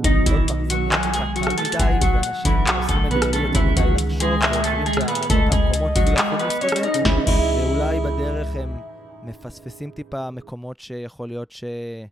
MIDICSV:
0, 0, Header, 1, 6, 480
1, 0, Start_track
1, 0, Key_signature, 4, "minor"
1, 0, Tempo, 437956
1, 48, Time_signature, 4, 2, 24, 8
1, 11501, End_track
2, 0, Start_track
2, 0, Title_t, "Soft synth lead"
2, 0, Program_c, 0, 80
2, 1006, Note_on_c, 0, 80, 101
2, 1458, Note_off_c, 0, 80, 0
2, 1964, Note_on_c, 0, 78, 122
2, 3362, Note_off_c, 0, 78, 0
2, 4846, Note_on_c, 0, 76, 96
2, 5298, Note_off_c, 0, 76, 0
2, 5809, Note_on_c, 0, 75, 111
2, 7204, Note_off_c, 0, 75, 0
2, 7247, Note_on_c, 0, 73, 85
2, 7475, Note_off_c, 0, 73, 0
2, 7490, Note_on_c, 0, 75, 91
2, 7717, Note_off_c, 0, 75, 0
2, 7729, Note_on_c, 0, 76, 86
2, 7862, Note_off_c, 0, 76, 0
2, 7968, Note_on_c, 0, 76, 97
2, 9124, Note_off_c, 0, 76, 0
2, 11501, End_track
3, 0, Start_track
3, 0, Title_t, "Clean electric guitar"
3, 0, Program_c, 1, 27
3, 48, Note_on_c, 1, 63, 97
3, 56, Note_on_c, 1, 75, 77
3, 244, Note_off_c, 1, 63, 0
3, 249, Note_off_c, 1, 75, 0
3, 288, Note_on_c, 1, 64, 83
3, 297, Note_on_c, 1, 52, 61
3, 484, Note_off_c, 1, 64, 0
3, 489, Note_off_c, 1, 52, 0
3, 769, Note_on_c, 1, 66, 75
3, 778, Note_on_c, 1, 54, 58
3, 964, Note_off_c, 1, 66, 0
3, 970, Note_off_c, 1, 54, 0
3, 1008, Note_on_c, 1, 66, 89
3, 1017, Note_on_c, 1, 54, 74
3, 1204, Note_off_c, 1, 66, 0
3, 1209, Note_off_c, 1, 54, 0
3, 1247, Note_on_c, 1, 68, 81
3, 1256, Note_on_c, 1, 56, 61
3, 1444, Note_off_c, 1, 68, 0
3, 1449, Note_off_c, 1, 56, 0
3, 1488, Note_on_c, 1, 66, 81
3, 1497, Note_on_c, 1, 54, 69
3, 1684, Note_off_c, 1, 66, 0
3, 1689, Note_off_c, 1, 54, 0
3, 1727, Note_on_c, 1, 69, 81
3, 1736, Note_on_c, 1, 57, 59
3, 1924, Note_off_c, 1, 69, 0
3, 1929, Note_off_c, 1, 57, 0
3, 1968, Note_on_c, 1, 68, 87
3, 1977, Note_on_c, 1, 56, 79
3, 2164, Note_off_c, 1, 68, 0
3, 2169, Note_off_c, 1, 56, 0
3, 2208, Note_on_c, 1, 66, 81
3, 2217, Note_on_c, 1, 54, 65
3, 2404, Note_off_c, 1, 66, 0
3, 2409, Note_off_c, 1, 54, 0
3, 2687, Note_on_c, 1, 64, 78
3, 2696, Note_on_c, 1, 52, 68
3, 2883, Note_off_c, 1, 64, 0
3, 2889, Note_off_c, 1, 52, 0
3, 2927, Note_on_c, 1, 66, 97
3, 2936, Note_on_c, 1, 54, 69
3, 3123, Note_off_c, 1, 66, 0
3, 3129, Note_off_c, 1, 54, 0
3, 3167, Note_on_c, 1, 69, 88
3, 3176, Note_on_c, 1, 57, 69
3, 3364, Note_off_c, 1, 69, 0
3, 3369, Note_off_c, 1, 57, 0
3, 3408, Note_on_c, 1, 71, 88
3, 3417, Note_on_c, 1, 59, 69
3, 3604, Note_off_c, 1, 71, 0
3, 3609, Note_off_c, 1, 59, 0
3, 3649, Note_on_c, 1, 69, 83
3, 3657, Note_on_c, 1, 57, 67
3, 3844, Note_off_c, 1, 69, 0
3, 3849, Note_off_c, 1, 57, 0
3, 3888, Note_on_c, 1, 64, 110
3, 3897, Note_on_c, 1, 52, 76
3, 4084, Note_off_c, 1, 64, 0
3, 4089, Note_off_c, 1, 52, 0
3, 4128, Note_on_c, 1, 66, 91
3, 4137, Note_on_c, 1, 54, 67
3, 4324, Note_off_c, 1, 66, 0
3, 4329, Note_off_c, 1, 54, 0
3, 4609, Note_on_c, 1, 68, 93
3, 4617, Note_on_c, 1, 56, 72
3, 4804, Note_off_c, 1, 68, 0
3, 4809, Note_off_c, 1, 56, 0
3, 4849, Note_on_c, 1, 68, 99
3, 4858, Note_on_c, 1, 56, 74
3, 5045, Note_off_c, 1, 68, 0
3, 5050, Note_off_c, 1, 56, 0
3, 5089, Note_on_c, 1, 69, 80
3, 5098, Note_on_c, 1, 57, 58
3, 5284, Note_off_c, 1, 69, 0
3, 5290, Note_off_c, 1, 57, 0
3, 5328, Note_on_c, 1, 68, 96
3, 5336, Note_on_c, 1, 56, 68
3, 5524, Note_off_c, 1, 68, 0
3, 5529, Note_off_c, 1, 56, 0
3, 5568, Note_on_c, 1, 71, 79
3, 5577, Note_on_c, 1, 59, 58
3, 5764, Note_off_c, 1, 71, 0
3, 5769, Note_off_c, 1, 59, 0
3, 5807, Note_on_c, 1, 69, 105
3, 5816, Note_on_c, 1, 57, 87
3, 6003, Note_off_c, 1, 69, 0
3, 6008, Note_off_c, 1, 57, 0
3, 6047, Note_on_c, 1, 68, 83
3, 6056, Note_on_c, 1, 56, 64
3, 6243, Note_off_c, 1, 68, 0
3, 6249, Note_off_c, 1, 56, 0
3, 6528, Note_on_c, 1, 66, 86
3, 6536, Note_on_c, 1, 54, 68
3, 6724, Note_off_c, 1, 66, 0
3, 6729, Note_off_c, 1, 54, 0
3, 6768, Note_on_c, 1, 68, 80
3, 6777, Note_on_c, 1, 56, 71
3, 6964, Note_off_c, 1, 68, 0
3, 6969, Note_off_c, 1, 56, 0
3, 7008, Note_on_c, 1, 71, 83
3, 7017, Note_on_c, 1, 59, 68
3, 7204, Note_off_c, 1, 71, 0
3, 7209, Note_off_c, 1, 59, 0
3, 7247, Note_on_c, 1, 73, 78
3, 7257, Note_on_c, 1, 61, 61
3, 7444, Note_off_c, 1, 73, 0
3, 7449, Note_off_c, 1, 61, 0
3, 7489, Note_on_c, 1, 75, 81
3, 7498, Note_on_c, 1, 63, 65
3, 7684, Note_off_c, 1, 75, 0
3, 7690, Note_off_c, 1, 63, 0
3, 7729, Note_on_c, 1, 64, 84
3, 7862, Note_off_c, 1, 64, 0
3, 7969, Note_on_c, 1, 64, 86
3, 9124, Note_off_c, 1, 64, 0
3, 11501, End_track
4, 0, Start_track
4, 0, Title_t, "Grand piano"
4, 0, Program_c, 2, 0
4, 0, Note_on_c, 2, 47, 67
4, 27, Note_on_c, 2, 51, 65
4, 68, Note_on_c, 2, 54, 64
4, 109, Note_on_c, 2, 63, 77
4, 271, Control_c, 2, 64, 127
4, 3333, Note_off_c, 2, 47, 0
4, 3354, Note_off_c, 2, 51, 0
4, 3374, Note_off_c, 2, 54, 0
4, 3381, Note_on_c, 2, 47, 50
4, 3395, Note_off_c, 2, 63, 0
4, 3402, Note_on_c, 2, 51, 47
4, 3423, Note_on_c, 2, 54, 45
4, 3444, Note_on_c, 2, 63, 56
4, 3823, Note_on_c, 2, 49, 70
4, 3864, Note_on_c, 2, 52, 65
4, 3875, Note_off_c, 2, 47, 0
4, 3885, Note_off_c, 2, 51, 0
4, 3895, Note_off_c, 2, 54, 0
4, 3903, Control_c, 2, 64, 0
4, 3905, Note_on_c, 2, 56, 68
4, 3906, Note_off_c, 2, 63, 0
4, 3946, Note_on_c, 2, 51, 77
4, 4123, Control_c, 2, 64, 127
4, 7587, Note_off_c, 2, 49, 0
4, 7604, Note_on_c, 2, 49, 83
4, 7669, Note_off_c, 2, 52, 0
4, 7685, Note_on_c, 2, 52, 80
4, 7693, Note_off_c, 2, 56, 0
4, 7713, Note_off_c, 2, 51, 0
4, 7743, Control_c, 2, 64, 0
4, 7768, Note_on_c, 2, 56, 81
4, 7795, Note_off_c, 2, 49, 0
4, 7839, Note_off_c, 2, 52, 0
4, 7845, Note_on_c, 2, 49, 81
4, 7850, Note_on_c, 2, 63, 94
4, 7883, Note_off_c, 2, 56, 0
4, 7906, Control_c, 2, 64, 127
4, 7927, Note_off_c, 2, 63, 0
4, 7927, Note_on_c, 2, 52, 75
4, 8009, Note_on_c, 2, 56, 75
4, 8091, Note_on_c, 2, 64, 91
4, 11501, Note_off_c, 2, 49, 0
4, 11501, Note_off_c, 2, 52, 0
4, 11501, Note_off_c, 2, 56, 0
4, 11501, Note_off_c, 2, 64, 0
4, 11501, End_track
5, 0, Start_track
5, 0, Title_t, "808-style bass"
5, 0, Program_c, 3, 38
5, 48, Note_on_c, 3, 35, 110
5, 278, Note_off_c, 3, 35, 0
5, 287, Note_on_c, 3, 35, 102
5, 1683, Note_off_c, 3, 35, 0
5, 1968, Note_on_c, 3, 35, 110
5, 2198, Note_off_c, 3, 35, 0
5, 2207, Note_on_c, 3, 35, 108
5, 2438, Note_off_c, 3, 35, 0
5, 2687, Note_on_c, 3, 35, 105
5, 3148, Note_off_c, 3, 35, 0
5, 3168, Note_on_c, 3, 35, 105
5, 3859, Note_off_c, 3, 35, 0
5, 3888, Note_on_c, 3, 37, 108
5, 4118, Note_off_c, 3, 37, 0
5, 4127, Note_on_c, 3, 37, 104
5, 5523, Note_off_c, 3, 37, 0
5, 5808, Note_on_c, 3, 37, 114
5, 6038, Note_off_c, 3, 37, 0
5, 6047, Note_on_c, 3, 37, 110
5, 6508, Note_off_c, 3, 37, 0
5, 6527, Note_on_c, 3, 37, 108
5, 6758, Note_off_c, 3, 37, 0
5, 7728, Note_on_c, 3, 37, 103
5, 7862, Note_off_c, 3, 37, 0
5, 7968, Note_on_c, 3, 37, 112
5, 9604, Note_off_c, 3, 37, 0
5, 11501, End_track
6, 0, Start_track
6, 0, Title_t, "Drums"
6, 48, Note_on_c, 9, 36, 111
6, 48, Note_on_c, 9, 42, 88
6, 157, Note_off_c, 9, 36, 0
6, 157, Note_off_c, 9, 42, 0
6, 287, Note_on_c, 9, 36, 94
6, 289, Note_on_c, 9, 42, 82
6, 397, Note_off_c, 9, 36, 0
6, 398, Note_off_c, 9, 42, 0
6, 527, Note_on_c, 9, 42, 69
6, 636, Note_off_c, 9, 42, 0
6, 767, Note_on_c, 9, 42, 78
6, 877, Note_off_c, 9, 42, 0
6, 1008, Note_on_c, 9, 42, 49
6, 1009, Note_on_c, 9, 39, 120
6, 1118, Note_off_c, 9, 39, 0
6, 1118, Note_off_c, 9, 42, 0
6, 1128, Note_on_c, 9, 42, 79
6, 1238, Note_off_c, 9, 42, 0
6, 1244, Note_on_c, 9, 42, 82
6, 1354, Note_off_c, 9, 42, 0
6, 1488, Note_on_c, 9, 42, 45
6, 1568, Note_off_c, 9, 42, 0
6, 1568, Note_on_c, 9, 42, 52
6, 1608, Note_on_c, 9, 37, 92
6, 1648, Note_off_c, 9, 42, 0
6, 1648, Note_on_c, 9, 42, 56
6, 1718, Note_off_c, 9, 37, 0
6, 1728, Note_off_c, 9, 42, 0
6, 1728, Note_on_c, 9, 42, 65
6, 1808, Note_off_c, 9, 42, 0
6, 1808, Note_on_c, 9, 42, 69
6, 1888, Note_off_c, 9, 42, 0
6, 1888, Note_on_c, 9, 42, 76
6, 1967, Note_off_c, 9, 42, 0
6, 1967, Note_on_c, 9, 42, 88
6, 1968, Note_on_c, 9, 36, 113
6, 2077, Note_off_c, 9, 36, 0
6, 2077, Note_off_c, 9, 42, 0
6, 2207, Note_on_c, 9, 36, 97
6, 2208, Note_on_c, 9, 42, 87
6, 2317, Note_off_c, 9, 36, 0
6, 2318, Note_off_c, 9, 42, 0
6, 2446, Note_on_c, 9, 42, 79
6, 2555, Note_off_c, 9, 42, 0
6, 2686, Note_on_c, 9, 42, 79
6, 2687, Note_on_c, 9, 36, 98
6, 2796, Note_off_c, 9, 42, 0
6, 2797, Note_off_c, 9, 36, 0
6, 2928, Note_on_c, 9, 39, 117
6, 2930, Note_on_c, 9, 42, 75
6, 3038, Note_off_c, 9, 39, 0
6, 3040, Note_off_c, 9, 42, 0
6, 3164, Note_on_c, 9, 42, 73
6, 3168, Note_on_c, 9, 36, 96
6, 3273, Note_off_c, 9, 42, 0
6, 3278, Note_off_c, 9, 36, 0
6, 3408, Note_on_c, 9, 42, 45
6, 3517, Note_off_c, 9, 42, 0
6, 3528, Note_on_c, 9, 37, 95
6, 3528, Note_on_c, 9, 42, 75
6, 3637, Note_off_c, 9, 37, 0
6, 3637, Note_off_c, 9, 42, 0
6, 3650, Note_on_c, 9, 42, 68
6, 3760, Note_off_c, 9, 42, 0
6, 3888, Note_on_c, 9, 36, 108
6, 3888, Note_on_c, 9, 42, 85
6, 3997, Note_off_c, 9, 36, 0
6, 3997, Note_off_c, 9, 42, 0
6, 4127, Note_on_c, 9, 36, 94
6, 4128, Note_on_c, 9, 42, 81
6, 4236, Note_off_c, 9, 36, 0
6, 4238, Note_off_c, 9, 42, 0
6, 4366, Note_on_c, 9, 42, 72
6, 4476, Note_off_c, 9, 42, 0
6, 4606, Note_on_c, 9, 42, 81
6, 4716, Note_off_c, 9, 42, 0
6, 4848, Note_on_c, 9, 42, 45
6, 4849, Note_on_c, 9, 39, 120
6, 4958, Note_off_c, 9, 39, 0
6, 4958, Note_off_c, 9, 42, 0
6, 4968, Note_on_c, 9, 42, 79
6, 5078, Note_off_c, 9, 42, 0
6, 5084, Note_on_c, 9, 42, 81
6, 5193, Note_off_c, 9, 42, 0
6, 5328, Note_on_c, 9, 42, 45
6, 5408, Note_off_c, 9, 42, 0
6, 5408, Note_on_c, 9, 42, 52
6, 5448, Note_on_c, 9, 37, 94
6, 5488, Note_off_c, 9, 42, 0
6, 5488, Note_on_c, 9, 42, 58
6, 5557, Note_off_c, 9, 37, 0
6, 5568, Note_off_c, 9, 42, 0
6, 5568, Note_on_c, 9, 42, 63
6, 5647, Note_off_c, 9, 42, 0
6, 5647, Note_on_c, 9, 42, 70
6, 5727, Note_off_c, 9, 42, 0
6, 5727, Note_on_c, 9, 42, 75
6, 5807, Note_off_c, 9, 42, 0
6, 5807, Note_on_c, 9, 42, 89
6, 5808, Note_on_c, 9, 36, 111
6, 5917, Note_off_c, 9, 36, 0
6, 5917, Note_off_c, 9, 42, 0
6, 6047, Note_on_c, 9, 36, 91
6, 6048, Note_on_c, 9, 42, 89
6, 6156, Note_off_c, 9, 36, 0
6, 6158, Note_off_c, 9, 42, 0
6, 6286, Note_on_c, 9, 42, 78
6, 6395, Note_off_c, 9, 42, 0
6, 6527, Note_on_c, 9, 36, 98
6, 6528, Note_on_c, 9, 42, 81
6, 6637, Note_off_c, 9, 36, 0
6, 6637, Note_off_c, 9, 42, 0
6, 6648, Note_on_c, 9, 42, 49
6, 6758, Note_off_c, 9, 42, 0
6, 6769, Note_on_c, 9, 39, 120
6, 6771, Note_on_c, 9, 42, 73
6, 6878, Note_off_c, 9, 39, 0
6, 6880, Note_off_c, 9, 42, 0
6, 7008, Note_on_c, 9, 42, 46
6, 7118, Note_off_c, 9, 42, 0
6, 7128, Note_on_c, 9, 42, 75
6, 7237, Note_off_c, 9, 42, 0
6, 7248, Note_on_c, 9, 42, 47
6, 7328, Note_off_c, 9, 42, 0
6, 7328, Note_on_c, 9, 42, 64
6, 7368, Note_on_c, 9, 37, 92
6, 7408, Note_off_c, 9, 42, 0
6, 7408, Note_on_c, 9, 42, 75
6, 7477, Note_off_c, 9, 37, 0
6, 7488, Note_off_c, 9, 42, 0
6, 7488, Note_on_c, 9, 42, 40
6, 7598, Note_off_c, 9, 42, 0
6, 7608, Note_on_c, 9, 42, 70
6, 7717, Note_off_c, 9, 42, 0
6, 7728, Note_on_c, 9, 36, 107
6, 7728, Note_on_c, 9, 38, 86
6, 7837, Note_off_c, 9, 38, 0
6, 7838, Note_off_c, 9, 36, 0
6, 7968, Note_on_c, 9, 36, 108
6, 7968, Note_on_c, 9, 49, 88
6, 8078, Note_off_c, 9, 36, 0
6, 8078, Note_off_c, 9, 49, 0
6, 11501, End_track
0, 0, End_of_file